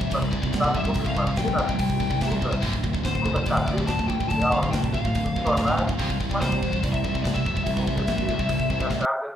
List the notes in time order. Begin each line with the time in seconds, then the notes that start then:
Already playing: E1 E5
0.01 C3 G3, kick
0.10 C2 C3 G3, kick, open hi-hat
0.14 D5
0.22 kick
0.31 C2 C3 G3, kick
0.42 C3 G3, kick
0.52 C2 C3 G3, kick, snare, open hi-hat
0.64 C3 G3, kick
0.74 F1 C3 G3 E5, kick
0.84 C3 G3, kick
0.94 C2 C3 G3, kick, open hi-hat
1.04 C3 G3 F5, kick
1.15 C2 C3 G3, kick
1.27 C3 G3, kick
1.36 A#1 C3 G3 G5, kick, snare, open hi-hat
1.48 kick
1.58 C2 C3 G3, kick
1.68 C3 G3, kick
1.79 C2 C3 G3 G5, kick, open hi-hat
1.90 kick
2.00 C2 C3 G3, kick
2.10 C3 G3, kick
2.21 C2 C3 G3 E5, kick, snare, open hi-hat
2.30 C3 G3, kick
2.42 C3 G3, kick
2.51 C3 G3, kick
2.60 D1 D2 A2 D3, kick, open hi-hat
2.72 D2 A2, kick
2.83 D1 D2 A2, kick
2.93 D2 A2, kick
3.03 D1 D2 A2 C5, kick, snare, open hi-hat
3.15 kick
3.24 F1 D2 A2, kick
3.36 D2 A2, kick
3.45 D1 D2 A2 D5, kick, open hi-hat
3.57 kick
3.66 D1 D2 A2, kick
3.77 D2 A2, kick
3.87 D1 D2 A2 A5, kick, snare, open hi-hat
3.98 D2 A2, kick
4.08 G1 D2 A2 G5, kick
4.20 D2 A2, kick
4.29 D1 D2 A2 A5, kick, open hi-hat
4.40 D2 A2, kick
4.51 D1 D2 A2 F5, kick
4.63 D2 A2, kick
4.70 C2 D2 A2 G5, kick, snare, open hi-hat
4.84 kick
4.93 D1 D2 A2 F5, kick
5.04 D2 A2, kick
5.15 D1 D2 A2, kick, open hi-hat
5.26 kick
5.36 D2 A2, kick
5.46 D2 A2, kick
5.57 D1 D2 A2, kick, snare, open hi-hat
5.67 D2 A2, kick
5.77 D2 A2, kick
5.87 D2 A2, kick
5.98 C2 C3 G3 C4, kick, open hi-hat
6.09 C3 G3, kick
6.20 C2 C3 G3, kick
6.30 C3 G3, kick
6.41 C2 C3 G3 C5, kick, snare, open hi-hat
6.52 kick
6.63 E1 C3 G3, kick
6.72 C3 G3, kick
6.83 C2 C3 G3 D5, kick, open hi-hat
6.93 E5, kick
7.04 C2 C3 G3, kick
7.14 C3 G3, kick
7.23 C2 C3 G3 D5, kick, snare, open hi-hat
7.34 C3 G3 E5, kick
7.45 F1 C3 G3, kick
7.56 C3 G3, kick
7.64 C2 C3 G3 E5, kick, open hi-hat
7.77 C3 G3, kick
7.87 C2 C3 G3, kick
7.97 C3 G3, kick
8.07 A#1 C3 G3, kick, snare, open hi-hat
8.18 kick
8.28 C2 C3 G3, kick
8.39 C3 G3, kick
8.49 C2 C3 G3, kick, open hi-hat
8.60 kick
8.70 C2 C3 G3, kick
8.80 C3 G3, kick
8.90 C2 C3 G3, kick, snare
9.00 C3 G3, high tom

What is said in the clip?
facilitar sobremaneira a vida de toda, toda a cadeia industrial e, e nos tornar, inclusive, mais competitivos, com certeza, porque a carga